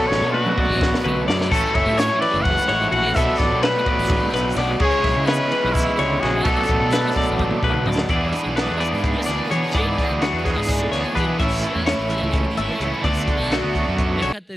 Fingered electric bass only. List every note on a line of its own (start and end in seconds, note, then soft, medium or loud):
0.10 0.21 A1 medium
0.22 0.44 B2 loud
0.69 0.91 A1 loud
1.04 1.26 B1 medium
1.28 1.50 F#2 medium
1.51 1.63 A1 medium
1.75 1.86 F#1 medium
1.86 2.09 A2 loud
2.34 2.56 F#1 loud
2.69 2.92 A1 medium
2.92 3.15 A#1 loud
3.17 3.28 B1 loud
3.40 3.51 A1 medium
3.52 3.74 B2 loud
3.98 4.20 A1 loud
4.33 4.56 B1 medium
4.57 4.79 B1 loud
4.80 4.92 C#2 medium
5.05 5.16 B1 medium
5.17 5.39 C#3 medium
5.64 5.86 B1 loud
5.99 6.21 C#2 medium
6.23 6.45 A#1 loud
6.45 6.57 B1 medium
6.70 6.81 A1 medium
6.81 7.03 B2 medium
7.30 7.51 A1 loud
7.63 7.85 B1 medium
7.87 8.09 D2 medium
8.09 8.32 E2 loud
8.46 8.68 B1 medium
8.70 8.92 E2 medium
8.93 9.15 G#2 medium
9.28 9.39 D2 medium
9.51 9.63 E3 medium
9.75 9.97 G#2 medium
10.10 10.32 D2 medium
10.33 10.56 E2 medium
10.57 10.90 G#2 loud
10.92 11.03 D2 medium
11.16 11.38 E3 medium
11.40 11.62 A1 medium
11.75 11.97 E2 loud
11.99 12.21 A1 medium
12.22 12.44 C#2 medium
12.57 12.69 G#1 medium
12.80 12.92 C#2 medium
13.04 13.27 D2 loud
13.39 13.62 B1 medium
13.63 13.85 D2 medium
13.88 14.21 F#2 medium
14.23 14.33 B1 medium